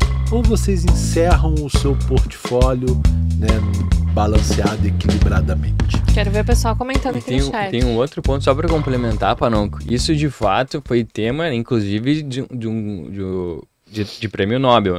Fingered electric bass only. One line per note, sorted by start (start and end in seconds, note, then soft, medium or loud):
0.02 0.43 C2 loud
0.45 0.86 B1 medium
0.89 1.30 A1 loud
1.32 1.56 C2 medium
1.75 2.16 B1 medium
2.88 3.04 D2 loud
3.05 3.46 E2 loud
3.49 3.90 F2 medium
3.92 4.33 E2 medium
4.36 4.59 D2 medium
4.79 5.03 F2 medium
5.04 5.21 E2 medium
5.22 5.63 D2 loud
5.66 6.07 G#1 medium
6.09 6.50 A1 loud
6.52 6.76 A1 loud
8.26 8.67 G1 medium
8.68 9.34 A1 medium
9.55 9.97 D2 medium
9.99 10.23 D2 medium
11.74 12.16 C2 medium
12.16 12.82 D2 medium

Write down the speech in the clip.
Ou vocês encerram o seu portfólio né, balanceado equilibradamente? Quero ver o pessoal comentando E aqui tem, no um- chat. tem um outro ponto só para complementar, Panonco. Isso de fato foi tema, inclusive, de, de um de, um- de, de prêmio Nobel,